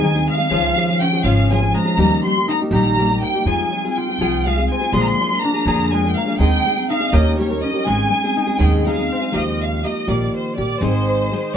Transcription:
Already playing: D#2 C4 D#4 F4 G#5
0.03 D#3 G#3 C4 D#4 G#4
0.15 G#3 C4 D#4 G#4
0.28 G#3 F5
0.37 G#3 C4 D#4 G#4
0.49 C#2 C#3 F3 C#4 F4 G#4
0.76 F3 C#4 F4 G#4
0.89 C#4 F4 G#4
1.01 C#4 G5
1.13 C#4 F4 G#4
1.24 G#1 C#3 F3 C#4 F4 G#4 F5
1.51 F3 C#4 F4 G#4 G#5
1.61 C#4 F4 G#4
1.74 G#3 A#5
1.85 C#4 F4 G#4
1.97 D#2 D#3 G3 A#3 D#4 G4
2.24 G3 A#3 D#4 G4 C6
2.37 A#3 D#4 G4
2.48 D#4 A#5
2.61 A#3 D#4 G4
2.71 A#1 D#3 G3 A#3 D#4 G4 A#5
2.98 G3 A#3 D#4 G4
3.11 A#3 D#4 G4
3.23 A#3 G5
3.35 A#3 D#4 G4
3.45 F2 F3 G#3 C4 F4 G#4 G#5
3.72 F3 C4 F4 G#4
3.85 C4 F4 G#4
3.90 G#5
3.97 F4 G5
4.09 C4 F4 G#4
4.19 C2 F3 C4 F4 G#4
4.46 F3 G#3 C4 F4 G#4 F5
4.58 C4 F4 G#4
4.70 C4 G#5
4.81 C4 F4 G#4
4.92 A#1 A#2 D3 F3 G#3 A#3 D4 G#4 C6
5.01 A#5
5.07 C6
5.20 F3 A#3 D4 G#4
5.32 F3 A#3 D4 G#4
5.42 D4 A#5
5.54 F3 A#3 D4 G#4
5.66 F2 A#2 D3 F3 A#3 D4 G#4
5.92 F3 G#3 A#3 D4 G#4 G#5
6.04 F3 A#3 D4 G#4
6.09 G5
6.15 A#3 F5
6.27 F3 A#3 D4 G#4
6.38 D#2 D#3 G#3 C4 D#4 G#4 G5
6.65 G#3 C4 D#4 G#4
6.77 C4 D#4 G#4
6.90 D#4 F5
7.00 C4 D#4 G#4
7.12 D#2 D#3 A#3 C#4 G4 A#4 D#5
7.38 G3 A#3 C#4 G4 A#4 C#5
7.50 C#4 G4 A#4
7.61 C#4 D#5
7.73 C#4 G4 A#4
7.86 G#1 G#2 D#3 G#3 C4 D#4 G#4 G#5
8.11 G#3 C4 D#4 G#4
8.24 G#3 C4 D#4 G#4
8.37 D#4
8.47 G#3 C4 D#4 G#4
8.55 G#2 D#3 G#5
8.59 D#2 G#3 C4 D#4 G#4 G5
8.79 G5
8.85 G#3 C4 D#4 G#4 F5
8.98 G#3 C4 D#4 G#4
9.12 C4
9.21 G#3 C4 D#4 G#4
9.32 D#2 D#3 F3 A#3 D#4 G4 D#5
9.63 F5
9.83 F3 A#3 D#4 G4 D#5
10.07 A#1 D#3 F3 A#3 D#4 G4 D5
10.36 C5
10.58 A#1 A#3 D#4 G4 D5
10.81 G#1 G#2 D#3 G#3 C4 D#4 G#4 C5
11.32 G#3 C4 D#4 G#4

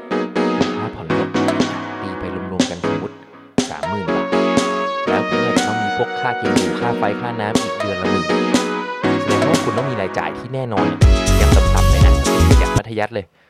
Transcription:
0.11 F#3 A#3 B3 D#4 G#4
0.35 F#3 A#3 B3 D#4 G#4
0.61 snare
1.10 G#2 E3 B3 C#4 D#4 F#4
1.34 G#2 E3 B3 C#4 D#4 F#4, snare
1.48 cowbell
1.60 snare
2.60 snare
2.83 G#2 E3 B3 C#4 D#4 G#4
3.58 snare
3.83 A#4, cowbell
4.07 F#3 A#3 C#4 E4 G#4 C#5
4.32 F#3 A#3 C#4 E4 G#4
4.57 snare
5.07 F#3 A#3 B3 D#4 A#4 D#5
5.31 F#3 A#3 B3 D#4 A#4
5.56 F#5, snare
6.06 F#5
6.45 F#3 A#3 B3 D#4 A#4
6.56 snare
6.80 F#3 A#3 B3 D#4 A#4
7.55 C#5, snare
7.80 D#5, cowbell
8.04 F#3 A#3 B3 D#4 G#4 D#5
8.29 F#3 A#3 B3 D#4 G#4
8.53 B4, snare
9.03 G#2 E3 B3 C#4 D#4 F#4 C#5
9.27 G#2 E3 B3 C#4 D#4 F#4, snare
9.42 cowbell
9.54 snare
9.78 cowbell
10.77 G#2 E3 B3 C#4 D#4 G#4
11.01 F#1 F#3 A#3 C#4 E4 G#4 E5, kick, crash, shaker
11.16 shaker
11.27 F#1, open hi-hat, shaker
11.40 C#2, shaker
11.52 C#5, kick, snare, shaker
11.65 F#1, shaker
11.77 C#5, open hi-hat, shaker
11.90 C#2, shaker
12.01 F#3 A#3 C#4 E4 G#4, kick, shaker
12.14 shaker
12.25 F#3 A#3 C#4 E4 G#4, open hi-hat, shaker
12.39 E2, shaker
12.51 B4, kick, snare, shaker
12.65 shaker

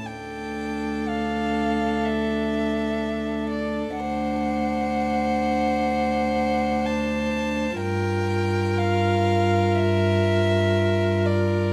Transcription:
0.04 D2 D4 A4 G5
1.08 F5
2.04 E5
3.50 D5
3.97 D2 D4 C5 F#5
6.86 A5
7.81 G2 F4 A#4 G5
8.78 F5
9.75 E5
11.26 D5

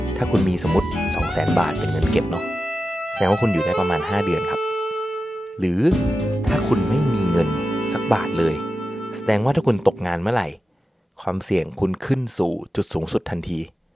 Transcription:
Already playing: B1 B3 D4 F#4 G#4 B4
0.07 muted clean electric guitar stroke, closed hi-hat
0.22 E1 G#3 D4 F#4
0.35 muted clean electric guitar stroke, snare, closed hi-hat
0.63 E1 E3 G#3 D4 F#4, open hi-hat
0.67 B5
0.78 muted clean electric guitar stroke, kick
0.91 E3 G#3 D4 F#4, closed hi-hat
0.96 G#5
1.06 E1, muted clean electric guitar stroke
1.19 F#5, muted clean electric guitar stroke, kick, closed hi-hat
1.33 G#1
1.47 E3 G#3 B3 D4 F#4 G#4, snare, closed hi-hat
1.61 G#3 D4 F#4 E5
1.74 G#1 D4 F#4 G#4, muted clean electric guitar stroke, open hi-hat
1.78 F#5
1.91 muted clean electric guitar stroke
2.02 A1 A2 G3 B3 C#4 E4 G4 B4, kick, closed hi-hat, crash
2.18 muted clean electric guitar stroke
2.35 E5
3.18 G5
3.32 E5
3.59 C5
3.73 A4
4.00 A4
5.91 A#1 A#2 G#3 C4 D4 F4 G#4 C5, kick, snare, closed hi-hat
6.06 G#3 C4 D4, kick
6.19 G#1 D4 G#4 C5, muted clean electric guitar stroke, closed hi-hat
6.35 muted clean electric guitar stroke
6.44 A1 A2 B3 C#4 G4 B4, kick, crash
6.48 G3 D4 E4 F#4 G4 A4
6.55 B3
6.60 C#4

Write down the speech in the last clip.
ถ้าคุณมีสมมติ 200,000 บาทเป็นเงินเก็บเนาะ แสดงว่าคุณอยู่ได้ประมาณ 5 เดือนครับ หรือถ้าคุณไม่มีเงินสักบาทเลยแสดงว่าถ้าคุณตกงานเมื่อไหร่ความเสี่ยงคุณขึ้นสู่จุดสูงสุดทันที